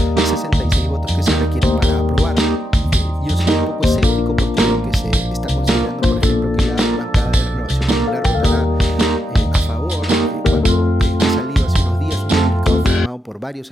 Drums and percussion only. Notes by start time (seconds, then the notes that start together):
0.17 snare, closed hi-hat, tambourine
0.53 kick, closed hi-hat, tambourine
0.72 kick, closed hi-hat, tambourine
1.07 closed hi-hat, tambourine
1.26 snare, closed hi-hat, tambourine
1.62 kick, closed hi-hat, tambourine
1.82 kick, closed hi-hat, tambourine
2.18 kick, closed hi-hat, tambourine
2.37 snare, closed hi-hat, tambourine
2.73 kick, closed hi-hat, tambourine
2.92 kick, closed hi-hat, tambourine
3.29 closed hi-hat, tambourine
3.39 snare
3.47 snare, closed hi-hat, tambourine
3.83 kick, closed hi-hat, tambourine
4.02 kick, closed hi-hat, tambourine
4.38 kick, closed hi-hat, tambourine
4.57 snare, closed hi-hat, tambourine
4.94 kick, closed hi-hat, tambourine
5.13 kick, closed hi-hat, tambourine
5.48 closed hi-hat, tambourine
5.67 snare, closed hi-hat, tambourine
6.03 kick, closed hi-hat, tambourine
6.23 kick, closed hi-hat, tambourine
6.59 kick, snare, closed hi-hat, tambourine
6.78 snare, closed hi-hat, tambourine
7.14 kick, closed hi-hat, tambourine
7.33 kick, closed hi-hat, tambourine
7.69 closed hi-hat, tambourine
7.81 snare
7.89 snare, closed hi-hat, tambourine
8.24 kick, closed hi-hat, tambourine
8.44 kick, closed hi-hat, tambourine
8.80 kick, snare, closed hi-hat, tambourine
8.99 snare, closed hi-hat, tambourine
9.36 kick, closed hi-hat, tambourine
9.54 kick, closed hi-hat, tambourine
9.90 closed hi-hat, tambourine
10.02 snare
10.09 snare, closed hi-hat, tambourine
10.46 kick, closed hi-hat, tambourine
10.65 kick, closed hi-hat, tambourine
11.01 kick, closed hi-hat, tambourine
11.20 snare, closed hi-hat, tambourine
11.56 kick, closed hi-hat, tambourine
11.75 kick, closed hi-hat, tambourine
12.11 closed hi-hat, tambourine
12.29 snare, closed hi-hat, tambourine
12.66 kick, closed hi-hat, tambourine
12.86 kick, crash, tambourine